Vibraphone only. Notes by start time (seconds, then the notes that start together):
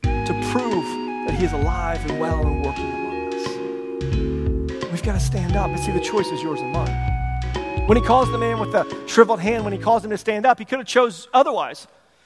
0.03 B3 D#4 F#4 A#4
0.37 B3 D#4 F#4 G#4
2.07 B3 D#4 F#4 A#4
2.75 C#4 F4 F#4 G#4
3.10 C#4 F4 F#4 A#4
4.12 C4 E4 F#4 A4
4.69 C5
4.81 D5
5.03 E5
5.15 F#5
5.37 A5
5.48 D#4 E4 F#4 B4
5.82 D#4 E4 F#4 A#4
5.91 B4
7.53 D#4 E4 F#4 C#5
8.21 C#4 E4 G#4 A#4
8.56 C#4 E4 G#4 C#5
9.58 C#4 E4 G4 B4
10.14 A4
10.27 B4
10.49 C#5
10.61 E5
10.82 G5